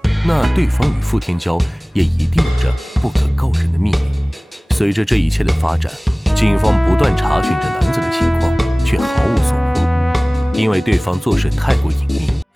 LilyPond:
<<
  \new Staff \with { instrumentName = "Clean electric guitar" } { \time 4/4 \key cis \minor \tempo 4 = 77 r8 <b dis' gis' b'>8 r2. | r1 | r1 | r1 | }
  \new Staff \with { instrumentName = "Trombone" } { \time 4/4 \key cis \minor r1 | r1 | dis'8 e'8 fis'4 e'4 r8 cis'8 | b2 r2 | }
  \new Staff \with { instrumentName = "Tonewheel organ" } { \time 4/4 \key cis \minor r1 | r1 | r8 <gis b dis'>8 r8 <gis b dis'>8 r8 <gis b e'>8 r8 <gis b e'>8 | r8 <gis cis' e'>8 r8 <gis cis' e'>8 r8 <gis cis' e'>8 r8 <gis cis' e'>8 | }
  \new Staff \with { instrumentName = "Tonewheel organ" } { \clef bass \time 4/4 \key cis \minor r1 | r1 | r16 <gis, dis>16 r16 <gis, dis>16 r16 <gis, dis>16 r16 <gis, dis>16 r16 <e, b,>16 r16 <e, b,>16 r16 <e, b,>16 r16 <e, b,>16 | r16 cis16 r16 cis16 r16 cis16 r16 cis16 r16 cis16 r16 cis16 r16 cis16 r16 cis16 | }
  \new Staff \with { instrumentName = "Fingered electric bass" } { \clef bass \time 4/4 \key cis \minor gis,,8 b,,8 gis,,8 r4 e,,8 b,,8 r8 | cis,8 e,8 cis,8 r4 gis,,8 dis,8 r8 | gis,,8 b,,8 gis,,8 r4 e,,8 b,,8 r8 | cis,8 e,8 cis,8 r4 gis,,8 cis,4 | }
  \new DrumStaff \with { instrumentName = "Drums" } \drummode { \time 4/4 <cymc bd>8 hh8 <hh bd ss>16 hh16 hh16 hh16 <hh bd>16 hh16 hh16 hh16 <hh bd ss>16 hh16 hho16 bd16 | <hh bd>8 hh8 <hh bd ss>16 hh16 hh16 hh16 <hh bd>16 hh16 hh16 hh16 <hh bd ss>16 hh16 hho16 bd16 | <hh bd>8 hh8 <hh bd ss>16 hh16 hh16 hh16 <hh bd>16 hh16 hh16 hh16 <hh bd ss>16 hh16 hho16 bd16 | <hh bd>8 hh8 <hh bd ss>16 hh16 hh16 hh16 <hh bd>16 hh16 hh16 hh16 <hh bd ss>16 hh16 hho16 bd16 | }
>>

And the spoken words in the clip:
那对方与傅天骄也一定有着不可告人的秘密。随着这一切的发展，警方不断查询着男子的情况，却毫无所获，因为对方做事太过隐秘，